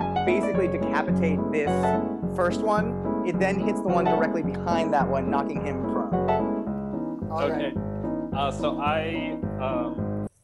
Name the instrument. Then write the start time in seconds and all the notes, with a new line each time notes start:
grand piano
Already playing: F#1 F#2
0.01 G#5
0.16 F#5
0.26 G#3 A3 B3 C#4 E4 E5
0.43 D5
0.54 F#1 C#5
0.80 G#3 A3 B3 C#4 E4
1.08 F#1 F#2
1.37 G#3 A3 B3 C#4 E4
1.66 F#1 F#2 F#4 B4 C#5 F#5
1.83 A4 E5 F#5 A5
1.93 G#3 A3 B3 C#4 E4
2.22 F#1
2.49 G#3 A3 B3 C#4 E4
2.77 F#1
3.04 G#3 A3 B3 C#4 E4
3.34 F#1 F#2
3.60 G#3 A3 B3 C#4 E4
3.88 F#1 F#2 F#4 B4 C#5 F#5
4.05 A4 E5 F#5 A5
4.16 G#3 A3 B3 C#4 E4
4.44 F#1
4.70 G#3 A3 B3 C#4 E4
5.00 F#1
5.27 G#3 A3 B3 C#4 E4
5.55 F#1 F#2
5.83 G#3 A3 B3 C#4 E4
6.12 F#1 F#4 B4 C#5 F#5
6.28 A4 E5 F#5 A5
6.39 G#3 A3 B3 C#4 E4
6.67 C#2
6.93 E3 B3 C#4 D#4
7.22 G#1
7.48 E3 B3 C#4 D#4
7.76 G#1
8.03 E3 B3 C#4 D#4
8.32 G#1
8.59 E3 B3 C#4 D#4
8.86 G#1
9.14 E3 B3 C#4 D#4
9.43 G#1
9.71 E3 B3 C#4 D#4
9.98 G#1 G#2